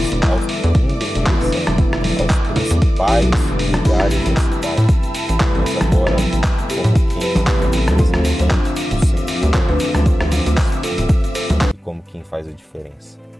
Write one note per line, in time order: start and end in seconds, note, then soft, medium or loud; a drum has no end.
0.00 1.24 D3 medium
0.00 1.24 E3 medium
0.00 1.24 A3 medium
0.00 1.24 B3 medium
0.00 0.18 E4 medium
0.00 1.24 E4 loud
0.00 0.18 A4 loud
0.00 3.81 A4 medium
0.00 3.86 D5 medium
0.00 3.81 E5 medium
0.00 3.81 D6 medium
0.00 3.86 D6 medium
0.12 0.20 E1 loud
0.12 closed hi-hat medium
0.23 0.59 G3 medium
0.23 0.59 E4 loud
0.23 kick loud
0.23 clap loud
0.23 closed hi-hat medium
0.38 closed hi-hat soft
0.49 open hi-hat loud
0.64 0.72 E2 loud
0.64 closed hi-hat medium
0.75 kick loud
0.75 closed hi-hat medium
0.89 closed hi-hat soft
1.01 open hi-hat loud
1.15 1.24 E1 medium
1.15 closed hi-hat medium
1.26 1.75 D3 medium
1.26 1.76 E3 medium
1.26 1.76 A3 medium
1.26 1.76 B3 medium
1.26 1.76 E4 medium
1.26 kick loud
1.26 clap loud
1.26 closed hi-hat medium
1.41 1.50 E1 loud
1.41 1.74 D4 medium
1.41 1.74 B4 loud
1.41 closed hi-hat soft
1.52 open hi-hat loud
1.67 1.86 E1 medium
1.67 cross-stick medium
1.67 closed hi-hat medium
1.67 high conga medium
1.78 3.31 D3 medium
1.78 3.31 E3 medium
1.78 3.31 A3 medium
1.78 3.31 B3 medium
1.78 3.31 E4 loud
1.78 kick loud
1.78 closed hi-hat medium
1.93 2.11 E1 loud
1.93 cross-stick medium
1.93 closed hi-hat soft
2.04 open hi-hat loud
2.04 high conga medium
2.19 2.27 E1 medium
2.19 closed hi-hat medium
2.30 kick loud
2.30 clap loud
2.30 closed hi-hat medium
2.45 closed hi-hat soft
2.56 3.02 E4 medium
2.56 3.02 A4 medium
2.56 open hi-hat loud
2.56 low conga medium
2.70 2.79 E2 loud
2.70 closed hi-hat medium
2.82 kick loud
2.82 closed hi-hat medium
2.96 closed hi-hat soft
3.08 3.24 A1 loud
3.08 3.31 E4 medium
3.08 3.31 G4 medium
3.08 open hi-hat loud
3.22 3.41 B1 medium
3.22 closed hi-hat medium
3.22 high conga medium
3.33 3.82 D3 medium
3.33 3.82 E3 medium
3.33 3.82 A3 medium
3.33 3.82 B3 medium
3.33 3.57 D4 medium
3.33 3.83 E4 medium
3.33 kick loud
3.33 clap loud
3.33 open hi-hat medium
3.48 3.81 E1 medium
3.48 closed hi-hat soft
3.59 3.83 B3 medium
3.59 3.83 D4 medium
3.59 open hi-hat loud
3.73 cross-stick medium
3.73 closed hi-hat medium
3.73 high conga medium
3.85 5.38 C3 medium
3.85 5.38 G3 medium
3.85 5.38 A3 medium
3.85 4.32 E4 medium
3.85 5.38 E4 loud
3.85 4.32 G4 loud
3.85 5.38 B4 medium
3.85 11.71 E5 medium
3.85 7.95 G5 medium
3.85 7.95 A5 medium
3.85 7.95 B5 medium
3.85 11.71 E6 medium
3.85 kick loud
3.85 closed hi-hat medium
3.85 crash medium
3.85 shaker soft
4.00 4.18 A1 loud
4.00 cross-stick medium
4.00 closed hi-hat soft
4.11 open hi-hat loud
4.11 shaker loud
4.26 4.34 A1 medium
4.26 closed hi-hat medium
4.26 shaker soft
4.37 4.72 E4 loud
4.37 kick loud
4.37 clap loud
4.37 closed hi-hat medium
4.37 shaker medium
4.52 closed hi-hat soft
4.52 shaker soft
4.63 open hi-hat loud
4.63 shaker medium
4.77 4.86 A2 loud
4.77 closed hi-hat medium
4.77 shaker soft
4.89 kick loud
4.89 closed hi-hat medium
4.89 shaker medium
5.03 closed hi-hat soft
5.03 shaker soft
5.15 open hi-hat loud
5.15 shaker medium
5.29 5.38 A1 loud
5.29 closed hi-hat medium
5.29 shaker soft
5.40 5.89 C3 medium
5.40 5.89 G3 medium
5.40 5.89 A3 medium
5.40 5.89 E4 loud
5.40 5.89 B4 medium
5.40 kick loud
5.40 clap loud
5.40 closed hi-hat medium
5.40 shaker medium
5.55 5.63 A1 medium
5.55 5.88 C4 medium
5.55 5.88 A4 medium
5.55 closed hi-hat soft
5.66 open hi-hat loud
5.66 shaker medium
5.81 5.99 A1 medium
5.81 cross-stick medium
5.81 closed hi-hat medium
5.81 high conga medium
5.81 shaker soft
5.92 7.44 C3 medium
5.92 7.44 G3 medium
5.92 7.45 A3 medium
5.92 7.45 B3 medium
5.92 7.45 E4 loud
5.92 kick loud
5.92 closed hi-hat medium
5.92 shaker medium
6.07 6.25 A1 loud
6.07 cross-stick medium
6.07 closed hi-hat soft
6.18 open hi-hat loud
6.18 high conga medium
6.18 shaker medium
6.33 6.41 A1 medium
6.33 closed hi-hat medium
6.33 shaker soft
6.44 kick loud
6.44 clap loud
6.44 closed hi-hat medium
6.44 shaker medium
6.58 closed hi-hat soft
6.58 shaker soft
6.70 7.16 E4 medium
6.70 7.16 G4 medium
6.70 open hi-hat loud
6.70 shaker loud
6.84 6.93 A2 loud
6.84 closed hi-hat medium
6.84 shaker soft
6.95 kick loud
6.95 closed hi-hat medium
6.95 shaker medium
7.10 closed hi-hat soft
7.10 shaker soft
7.21 7.45 G4 medium
7.21 7.45 B4 medium
7.21 open hi-hat loud
7.21 shaker medium
7.35 7.44 A1 loud
7.35 closed hi-hat medium
7.35 high conga medium
7.35 shaker soft
7.47 7.96 C3 medium
7.47 7.96 G3 medium
7.47 7.96 A3 medium
7.47 7.96 B3 medium
7.47 7.96 E4 medium
7.47 7.70 G4 medium
7.47 7.70 B4 medium
7.47 kick loud
7.47 clap loud
7.47 open hi-hat medium
7.47 shaker medium
7.62 7.89 A1 loud
7.62 closed hi-hat soft
7.62 shaker soft
7.73 7.96 C4 medium
7.73 7.96 A4 medium
7.73 open hi-hat loud
7.73 shaker loud
7.88 8.06 D2 medium
7.88 cross-stick medium
7.88 closed hi-hat medium
7.88 high conga medium
7.88 shaker soft
7.98 9.51 D3 medium
7.98 9.51 F3 medium
7.98 9.51 A3 medium
7.98 9.51 C4 medium
7.98 11.71 C4 medium
7.98 8.45 F4 medium
7.98 11.71 F4 medium
7.98 9.52 F4 loud
7.98 8.45 A4 loud
7.98 11.71 D6 medium
7.98 kick loud
7.98 closed hi-hat medium
7.98 shaker medium
8.14 8.32 D2 loud
8.14 cross-stick medium
8.14 closed hi-hat soft
8.25 open hi-hat loud
8.25 shaker loud
8.39 8.48 D2 loud
8.39 closed hi-hat medium
8.39 shaker soft
8.51 8.86 D4 medium
8.51 8.86 F4 loud
8.51 kick loud
8.51 clap loud
8.51 closed hi-hat medium
8.51 shaker medium
8.65 closed hi-hat soft
8.65 shaker soft
8.76 open hi-hat loud
8.76 shaker loud
8.91 9.00 D1 loud
8.91 closed hi-hat medium
8.91 shaker soft
9.02 kick loud
9.02 closed hi-hat medium
9.02 shaker medium
9.17 closed hi-hat soft
9.17 shaker soft
9.28 open hi-hat loud
9.28 shaker loud
9.43 9.51 D2 loud
9.43 closed hi-hat medium
9.43 shaker soft
9.54 10.03 D3 medium
9.54 10.03 F3 medium
9.54 10.03 A3 medium
9.54 10.03 C4 medium
9.54 10.03 F4 loud
9.54 kick loud
9.54 clap loud
9.54 closed hi-hat medium
9.54 shaker medium
9.69 9.77 D2 medium
9.69 10.02 D4 medium
9.69 10.02 B4 loud
9.69 closed hi-hat soft
9.80 open hi-hat loud
9.80 shaker medium
9.94 10.13 D2 medium
9.94 cross-stick medium
9.94 closed hi-hat medium
9.94 high conga medium
9.94 shaker soft
10.06 11.58 D3 medium
10.06 11.58 F3 medium
10.06 11.58 A3 medium
10.06 11.58 C4 medium
10.06 11.58 F4 loud
10.06 kick loud
10.06 closed hi-hat medium
10.06 shaker medium
10.20 10.39 D2 loud
10.20 cross-stick medium
10.20 closed hi-hat soft
10.32 open hi-hat loud
10.32 high conga medium
10.32 shaker loud
10.46 10.55 D2 medium
10.46 closed hi-hat medium
10.46 shaker soft
10.58 kick loud
10.58 clap loud
10.58 closed hi-hat medium
10.58 shaker medium
10.72 closed hi-hat soft
10.72 shaker soft
10.83 11.30 F4 medium
10.83 11.30 A4 medium
10.83 open hi-hat loud
10.83 shaker medium
10.98 11.06 D1 loud
10.98 closed hi-hat medium
10.98 shaker soft
11.09 kick loud
11.09 closed hi-hat medium
11.09 shaker medium
11.24 closed hi-hat soft
11.24 shaker soft
11.35 11.58 A4 medium
11.35 11.58 C5 medium
11.35 open hi-hat loud
11.35 shaker loud
11.50 11.58 D2 loud
11.50 closed hi-hat soft
11.50 high conga loud
11.50 shaker soft
11.61 11.71 D3 medium
11.61 11.71 F3 medium
11.61 11.71 G3 medium
11.61 11.71 C4 medium
11.61 11.71 D4 medium
11.61 11.71 F4 medium
11.61 11.71 B4 medium
11.61 kick loud
11.61 clap loud
11.61 open hi-hat medium
11.61 shaker medium